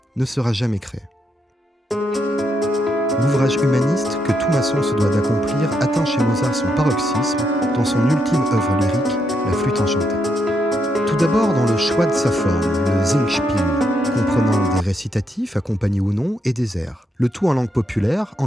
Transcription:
1.91 2.13 G#3 medium
1.91 shaker soft
2.15 2.37 C#4 medium
2.15 shaker soft
2.38 2.61 E4 medium
2.38 shaker soft
2.62 2.85 G#4 medium
2.62 shaker soft
2.74 shaker soft
2.87 3.09 E4 medium
3.09 3.33 C#4 medium
3.09 shaker soft
3.22 shaker soft
3.34 3.56 G#3 medium
3.34 shaker soft
3.58 3.80 C#4 medium
3.58 shaker medium
3.81 4.04 E4 medium
3.81 shaker soft
4.05 4.28 G#4 medium
4.05 shaker soft
4.28 4.52 E4 medium
4.28 shaker soft
4.52 4.75 C#4 medium
4.52 shaker medium
4.65 shaker soft
4.76 4.99 G#3 medium
5.00 5.23 C#4 medium
5.00 shaker soft
5.12 shaker soft
5.24 5.47 E4 medium
5.24 shaker soft
5.48 5.71 G#4 medium
5.48 shaker medium
5.72 5.95 D4 medium
5.72 shaker soft
5.95 6.18 C#4 medium
5.95 shaker medium
6.19 6.42 B3 medium
6.19 shaker soft
6.43 6.66 C#4 medium
6.43 shaker medium
6.55 shaker soft
6.67 6.90 D4 medium
6.91 7.13 F#4 medium
6.91 shaker medium
7.02 shaker soft
7.15 7.37 D4 medium
7.15 shaker soft
7.38 7.61 C#4 medium
7.38 shaker medium
7.62 7.85 B3 medium
7.62 shaker soft
7.86 8.09 C#4 medium
7.86 shaker medium
8.10 8.33 D4 medium
8.10 shaker soft
8.34 8.56 F#4 medium
8.34 shaker medium
8.46 shaker soft
8.57 8.80 D4 medium
8.81 8.95 C#5 medium
8.81 shaker medium
8.94 shaker soft
9.05 9.28 B3 medium
9.05 shaker soft
9.29 9.51 F#4 medium
9.29 shaker medium
9.52 9.75 G#3 medium
9.52 shaker soft
9.77 9.99 C#4 medium
9.77 shaker medium
10.01 10.23 E4 medium
10.01 shaker soft
10.24 10.47 G#4 medium
10.24 shaker medium
10.36 shaker soft
10.47 10.70 E4 medium
10.71 10.94 C#4 medium
10.71 shaker soft
10.84 shaker soft
10.95 11.18 G#3 medium
10.95 shaker soft
11.19 11.42 C#4 medium
11.19 shaker medium
11.43 11.66 E4 medium
11.43 shaker soft
11.67 11.89 G#4 medium
11.67 shaker soft
11.91 12.13 E4 medium
11.91 shaker soft
12.14 12.37 C#4 medium
12.14 shaker medium
12.27 shaker soft
12.38 12.61 G#3 medium
12.62 12.85 C#4 medium
12.62 shaker soft
12.74 shaker soft
12.86 13.09 E4 medium
12.86 shaker soft
13.10 13.33 G#4 medium
13.10 shaker medium
13.34 13.56 D4 medium
13.34 shaker soft
13.57 13.80 C#4 medium
13.57 shaker soft
13.81 14.04 B3 medium
13.81 shaker soft
14.04 14.27 C#4 medium
14.04 shaker medium
14.17 shaker soft
14.28 14.51 D4 medium
14.52 14.75 F#4 medium
14.52 shaker medium
14.65 shaker soft
14.76 14.80 D4 medium
14.76 shaker soft

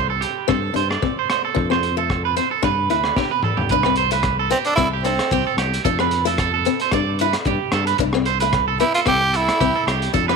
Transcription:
0.00 0.24 C2 medium
0.10 0.21 A4 medium
0.21 0.47 G4 medium
0.21 closed hi-hat medium
0.48 0.70 G2 medium
0.48 0.61 C4 medium
0.48 0.74 A4 medium
0.48 kick medium
0.48 cross-stick medium
0.74 0.96 G2 medium
0.74 0.88 D4 medium
0.74 0.90 C5 medium
0.74 closed hi-hat soft
0.90 1.16 D5 medium
0.90 cross-stick medium
1.02 1.16 C4 medium
1.02 kick medium
1.19 1.29 C5 medium
1.30 1.44 C5 medium
1.30 cross-stick medium
1.30 closed hi-hat soft
1.45 1.70 A4 medium
1.55 2.39 F2 medium
1.55 1.62 D4 medium
1.55 kick medium
1.70 1.84 C4 medium
1.70 1.96 C5 medium
1.70 cross-stick medium
1.83 closed hi-hat soft
1.97 2.11 A3 medium
1.97 2.23 A4 medium
2.10 kick medium
2.10 cross-stick medium
2.25 2.36 B4 medium
2.37 2.50 C4 medium
2.37 2.51 C5 medium
2.37 closed hi-hat soft
2.51 2.63 A4 medium
2.63 2.89 G2 medium
2.63 2.76 D4 medium
2.63 2.89 B4 medium
2.63 kick medium
2.63 cross-stick medium
2.89 3.10 D2 medium
2.89 3.04 E4 medium
2.89 3.16 B4 medium
2.89 closed hi-hat soft
3.04 cross-stick medium
3.16 3.31 D4 medium
3.16 3.31 G4 medium
3.16 kick medium
3.16 snare soft
3.31 3.43 B4 medium
3.43 3.58 A4 medium
3.43 mid tom medium
3.57 3.69 G4 medium
3.57 floor tom medium
3.69 4.53 C2 medium
3.69 3.79 D4 medium
3.69 3.96 B4 medium
3.69 kick medium
3.69 closed hi-hat soft
3.83 3.99 C4 medium
3.83 cross-stick medium
3.96 4.11 C5 medium
3.96 closed hi-hat soft
4.11 4.25 A3 medium
4.11 4.38 B4 medium
4.11 closed hi-hat medium
4.23 kick medium
4.23 cross-stick medium
4.23 closed hi-hat soft
4.39 4.51 A4 medium
4.50 4.64 B3 medium
4.50 4.58 C4 medium
4.50 4.66 G4 medium
4.50 closed hi-hat soft
4.65 4.75 D4 medium
4.65 4.92 A4 medium
4.65 closed hi-hat soft
4.76 5.19 C2 medium
4.76 4.91 C4 medium
4.76 4.88 E4 loud
4.76 kick medium
4.76 cross-stick medium
4.76 closed hi-hat soft
4.93 5.05 G4 medium
5.03 5.54 C4 medium
5.03 5.18 D4 medium
5.03 5.31 A4 medium
5.03 closed hi-hat medium
5.19 cross-stick medium
5.19 closed hi-hat soft
5.31 5.43 C2 medium
5.31 5.45 C4 medium
5.31 5.46 G4 medium
5.31 kick medium
5.31 closed hi-hat soft
5.47 5.58 A4 medium
5.57 5.78 C2 medium
5.57 5.84 G4 medium
5.57 cross-stick medium
5.57 closed hi-hat medium
5.74 closed hi-hat soft
5.85 6.67 F2 medium
5.85 5.93 D4 medium
5.85 5.99 A4 medium
5.85 kick medium
5.85 closed hi-hat soft
5.99 6.13 C4 medium
5.99 6.25 B4 medium
5.99 cross-stick medium
6.11 closed hi-hat soft
6.25 6.39 A3 medium
6.25 6.38 A4 medium
6.25 closed hi-hat soft
6.38 6.53 A4 medium
6.38 kick medium
6.38 cross-stick medium
6.38 closed hi-hat soft
6.54 6.79 A4 medium
6.65 6.80 C4 medium
6.65 closed hi-hat soft
6.80 6.93 C5 medium
6.80 closed hi-hat soft
6.91 7.34 G2 medium
6.91 7.06 D4 medium
6.91 7.19 D5 medium
6.91 kick medium
6.91 cross-stick medium
6.91 closed hi-hat soft
7.19 7.34 E4 medium
7.19 7.34 B4 medium
7.19 closed hi-hat medium
7.33 cross-stick medium
7.33 closed hi-hat soft
7.45 7.57 G2 medium
7.45 7.60 D4 medium
7.45 7.72 G4 medium
7.45 kick medium
7.45 closed hi-hat soft
7.72 7.93 G2 medium
7.72 7.87 A4 medium
7.72 cross-stick medium
7.72 closed hi-hat soft
7.87 7.97 B4 medium
7.87 closed hi-hat medium
7.98 8.82 C2 medium
7.98 8.07 D4 medium
7.98 muted clean electric guitar stroke medium
7.98 kick medium
7.98 closed hi-hat soft
8.13 8.28 C4 medium
8.13 cross-stick medium
8.25 8.40 C5 medium
8.25 closed hi-hat soft
8.40 8.55 A3 medium
8.40 8.66 B4 medium
8.40 closed hi-hat medium
8.53 kick medium
8.53 cross-stick medium
8.53 closed hi-hat soft
8.68 8.79 A4 medium
8.80 8.94 B3 medium
8.80 8.94 E4 medium
8.80 8.94 G4 medium
8.80 closed hi-hat medium
8.94 9.00 F4 medium
8.94 9.21 A4 medium
8.94 closed hi-hat medium
9.06 9.48 C2 medium
9.06 9.20 C4 medium
9.06 9.38 G4 loud
9.06 kick medium
9.06 cross-stick medium
9.06 closed hi-hat soft
9.21 9.33 G4 medium
9.33 9.89 E4 medium
9.33 9.59 A4 medium
9.33 closed hi-hat medium
9.49 cross-stick medium
9.49 closed hi-hat soft
9.60 9.72 C2 medium
9.60 9.74 C4 medium
9.60 9.74 G4 medium
9.60 kick medium
9.60 closed hi-hat soft
9.76 9.87 A4 medium
9.87 10.08 C2 medium
9.87 10.13 G4 medium
9.87 cross-stick medium
9.87 closed hi-hat medium
10.02 closed hi-hat soft
10.14 10.36 F2 medium
10.14 10.21 D4 medium
10.14 10.28 A4 medium
10.14 kick medium
10.14 closed hi-hat soft
10.28 10.36 C4 medium
10.28 10.36 B4 medium
10.28 cross-stick medium

